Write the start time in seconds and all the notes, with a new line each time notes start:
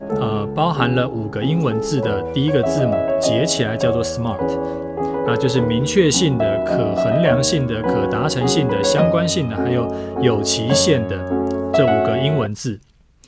Already playing: C#2 E3 C#4 G#4 C#5 D#5 E5
0.09 C#2 A4
0.76 E3 C#4 G#4
1.42 E3 C#4 G#4
1.71 A4
1.97 C#5
2.03 E2 B4
2.48 C#5
2.63 E3 C#4 G#4 E5
2.78 D#5
2.93 E5
3.08 C#5
3.23 E3 C#4 G#4 D#5
3.81 E2 C#5
4.39 E3 C#4 G#4 B4
4.97 E3 C#4 G#4
5.14 B4
5.26 A4
5.56 D#2 B4
6.14 F#3 C#4 F#4
6.40 E5
6.69 F#3 C#4 F#4 D#5
6.98 E5
7.11 D#5
7.25 D#2 C#5
7.84 F#3 C#4 F#4 B4
8.41 F#3 C#4 F#4 G#4
8.69 B4
8.84 C#5
8.98 F#2 D#5
9.57 A3 C#4 F#4
10.15 A3 C#4 F#4
10.70 F#2 C#5
11.30 A3 C#4 F#4
11.74 E5
11.88 A3 C#4 F#4 F#5